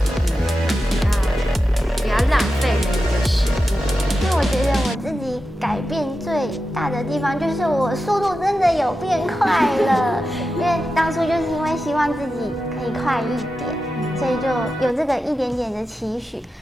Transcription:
Already playing: F#1 E3 B3 G#4 B4
0.06 closed hi-hat
0.17 kick
0.27 closed hi-hat
0.38 E2
0.49 closed hi-hat
0.70 snare, clap, closed hi-hat
0.81 E1
0.91 snare, closed hi-hat
1.02 kick
1.13 closed hi-hat
1.23 closed hi-hat
1.45 E1
1.55 D#1 D#3 A#3 F#4 A#4, kick, closed hi-hat
1.76 closed hi-hat
1.87 D#1
1.98 closed hi-hat
2.19 E1, kick, closed hi-hat
2.40 C#2, snare, clap, closed hi-hat
2.61 closed hi-hat
2.83 D#1, closed hi-hat
2.94 closed hi-hat
3.04 A#1
3.25 kick, closed hi-hat
3.36 E1
3.47 closed hi-hat
3.57 kick
3.68 closed hi-hat
3.79 F#1
3.89 closed hi-hat
4.00 closed hi-hat
4.10 snare, closed hi-hat
4.21 D#2, snare
4.32 closed hi-hat
4.42 A#1, snare
4.53 snare, closed hi-hat
4.64 closed hi-hat
4.74 snare
4.85 snare
4.95 D#3 G#3 F#4 B4
8.36 G#2 E3 B3 G#4 B4
11.76 D#3 B3 F#4

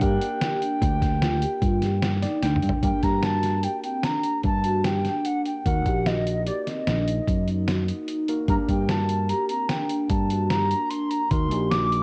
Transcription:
0.00 G2 A#3 D4 G4 A#4 G5, kick, closed hi-hat
0.21 closed hi-hat
0.41 G4, snare, closed hi-hat
0.61 D4, closed hi-hat
0.81 D2 D4, kick, closed hi-hat
1.02 kick, snare, closed hi-hat
1.22 F4, snare, closed hi-hat
1.42 G4, closed hi-hat
1.62 G2 F4, kick, closed hi-hat
1.82 G4, snare, closed hi-hat
2.02 snare, closed hi-hat
2.22 D#4 D5, snare, closed hi-hat
2.42 D2 D4 G5, snare, closed hi-hat
2.56 mid tom
2.62 G2 D4, closed hi-hat
2.69 floor tom
2.83 G2 A#3 D4 G4 A#4 G5, kick, closed hi-hat
3.03 G2 G4 A#5, kick, snare, closed hi-hat
3.23 F#4 A5, snare, closed hi-hat
3.43 snare, closed hi-hat
3.63 G4 G5, closed hi-hat
3.83 C4 G5, closed hi-hat
4.03 D4 A#5, snare, closed hi-hat
4.23 D4, closed hi-hat
4.43 G2 A5, kick, closed hi-hat
4.64 F#4, closed hi-hat
4.84 G4 G5, snare, closed hi-hat
5.05 D4, snare, closed hi-hat
5.25 D4 F#5, closed hi-hat
5.45 G5, closed hi-hat
5.65 D#2 A#3 D#4 F#4 A#4 F#5, kick, closed hi-hat
5.86 A#1 G4, kick, closed hi-hat
6.06 F#4 D#5, snare, closed hi-hat
6.27 closed hi-hat
6.46 G4 D5, closed hi-hat
6.67 C4 D#5, snare, closed hi-hat
6.87 A#1 D4, snare, closed hi-hat
7.08 D#4, closed hi-hat
7.27 F#2, kick, closed hi-hat
7.48 D#4, closed hi-hat
7.68 F#4, snare, closed hi-hat
7.88 D#4, closed hi-hat
8.08 D#4, closed hi-hat
8.28 A#3 D#4 F#4 A#4, closed hi-hat
8.48 G2 A#3 D4 G4 A#4 A#5, kick, closed hi-hat
8.69 G2 G4 G5, kick, closed hi-hat
8.89 F#4 A5, snare, closed hi-hat
9.09 closed hi-hat
9.29 G4 A#5, closed hi-hat
9.49 C4 A#5, closed hi-hat
9.68 D4 G5, snare, closed hi-hat
9.89 D4, closed hi-hat
10.09 G2 A5, kick, closed hi-hat
10.30 F#4, closed hi-hat
10.49 G4 A#5, snare, closed hi-hat
10.71 D4, closed hi-hat
10.89 D4 C6, closed hi-hat
11.10 A#5, closed hi-hat
11.30 D#2 A#3 D#4 F#4 A#4 C6, kick, closed hi-hat
11.51 A#1 G4, closed hi-hat
11.70 F#4 D6, snare, closed hi-hat
11.92 closed hi-hat

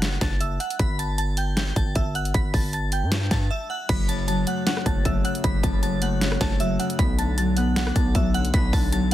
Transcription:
Already playing: F#1 F#5 F#6
0.02 snare, closed hi-hat
0.21 F#1 A5 A6, kick, snare, closed hi-hat
0.40 E5 E6, closed hi-hat
0.60 F#5 F#6, closed hi-hat
0.70 closed hi-hat
0.79 G1 B5 B6, kick, closed hi-hat
0.99 A5 A6, closed hi-hat
1.18 A5 A6, closed hi-hat
1.37 G5 G6, closed hi-hat
1.57 G5 G6, snare, closed hi-hat
1.76 G1 A5 A6, kick, closed hi-hat
1.95 G1 E5 E6, kick, closed hi-hat
2.15 F#5 F#6, closed hi-hat
2.25 closed hi-hat
2.34 G1 B5 B6, kick, closed hi-hat
2.54 G1 A5 A6, kick, open hi-hat
2.73 A5 A6, closed hi-hat
2.92 G5 G6, closed hi-hat
3.03 G2
3.12 snare, closed hi-hat
3.31 G2 A5 A6, kick, snare, closed hi-hat
3.51 E5 E6
3.70 F#5 F#6
3.89 F#1 F#2 B5 B6, kick, closed hi-hat, crash
4.08 C#3 A5 A6, closed hi-hat
4.28 F#3 A5 A6, closed hi-hat
4.47 A3 F#5 F#6, closed hi-hat
4.67 C#4 F#5 F#6, snare, closed hi-hat
4.77 cross-stick
4.86 F#1 A3 A5 A6, kick, closed hi-hat
5.05 F#1 F#3 E5 E6, kick, closed hi-hat
5.24 C#3 F#5 F#6, closed hi-hat
5.35 closed hi-hat
5.44 F#1 F#2 B5 B6, kick, closed hi-hat
5.63 F#1 C#3 A5 A6, kick, closed hi-hat
5.83 F#3 A5 A6, closed hi-hat
6.02 A3 F#5 F#6, closed hi-hat
6.21 C#4, snare, closed hi-hat
6.32 cross-stick
6.41 F#1 A3 A5 A6, kick, snare, closed hi-hat
6.60 F#3 E5 E6, closed hi-hat
6.79 C#3 F#5 F#6, closed hi-hat
6.90 closed hi-hat
6.99 B1 B2 B5 B6, kick, closed hi-hat
7.18 D3 A5 A6, closed hi-hat
7.38 F#3 A5 A6, closed hi-hat
7.57 B3 F#5 F#6, closed hi-hat
7.76 D4 F#5 F#6, snare, closed hi-hat
7.87 cross-stick
7.96 B1 B3 A5 A6, kick, closed hi-hat
8.15 B1 F#3 E5 E6, kick, closed hi-hat
8.34 D3 F#5 F#6, closed hi-hat
8.45 closed hi-hat
8.54 B1 B2 B5 B6, kick, closed hi-hat
8.73 B1 D3 A5 A6, kick, open hi-hat
8.92 F#3 A5 A6, closed hi-hat

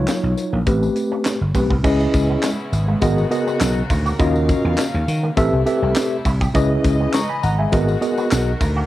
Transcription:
Already playing: D#4 F4 C#5
0.00 F#3
0.08 A#3, snare, clap, closed hi-hat, tambourine
0.23 B1
0.37 muted clean electric guitar stroke, closed hi-hat, tambourine
0.53 A#1 A#3
0.66 A1 A3 B3 C4 G4 B4, kick, closed hi-hat, tambourine
0.82 muted clean electric guitar stroke, tambourine
0.96 closed hi-hat, tambourine
1.11 C#4
1.25 muted clean electric guitar stroke, snare, clap, closed hi-hat, tambourine
1.41 G1
1.54 B1 A3 B3 C4 G4 B4, kick, open hi-hat, tambourine
1.70 C2 B3, kick
1.84 C#2 C#3 G#3 B3 C#4 E4 G#4 B4 D#5, kick, crash, tambourine
2.00 tambourine
2.13 C#2, muted clean electric guitar stroke, kick, closed hi-hat, tambourine
2.29 B3
2.43 G#3, snare, clap, closed hi-hat, tambourine
2.72 G#1, muted clean electric guitar stroke, closed hi-hat, tambourine
2.88 G#3
3.01 G#1 B3 F#4 G#4 A#4 D#5, kick, closed hi-hat, tambourine
3.18 muted clean electric guitar stroke, tambourine
3.30 B3 F#4 G#4 A#4 D#5, closed hi-hat, tambourine
3.47 B3, tambourine
3.60 B1, muted clean electric guitar stroke, snare, clap, closed hi-hat, tambourine
3.90 D2 D#4, kick, open hi-hat, tambourine
4.06 F#4, tambourine
4.19 D#2 F#3 C#4 D#4 F4 F#4 A#4 D#5 F5, kick, closed hi-hat, tambourine
4.35 tambourine
4.49 muted clean electric guitar stroke, kick, closed hi-hat, tambourine
4.64 E2 B3
4.78 A#3, snare, clap, closed hi-hat, tambourine
4.94 D#2
5.08 D#3, muted clean electric guitar stroke, closed hi-hat, tambourine
5.23 A#3
5.37 A1 C3 G3 A3 C4 E4 G4 A4 B4 E5, kick, closed hi-hat, tambourine
5.53 C2, muted clean electric guitar stroke
5.66 C4 G4 A4 B4 E5, closed hi-hat, tambourine
5.82 C2 C4
5.96 muted clean electric guitar stroke, snare, clap, closed hi-hat, tambourine
6.25 C2 E4, kick, open hi-hat, tambourine
6.41 G4, kick, tambourine
6.54 C#2 C#3 E3 G#3 C#4 E4 G#4 B4 D#5, kick, closed hi-hat, tambourine
6.84 C#2, muted clean electric guitar stroke, kick, closed hi-hat, tambourine
7.00 B3
7.14 G#3 A#5 C#6, snare, clap, closed hi-hat, tambourine
7.29 G#5 B5
7.43 G#1 F#5 A#5, muted clean electric guitar stroke, closed hi-hat, tambourine
7.59 G#3 E5 G#5
7.72 G#1 D#3 B3 F#4 G#4 A#4 D#5, kick, closed hi-hat, tambourine
7.88 muted clean electric guitar stroke, tambourine
8.01 B3 F#4 G#4 A#4 D#5, closed hi-hat, tambourine
8.18 B3, tambourine
8.31 B1, muted clean electric guitar stroke, snare, clap, closed hi-hat, tambourine
8.61 D2 D#4, kick, open hi-hat, tambourine
8.76 F#4

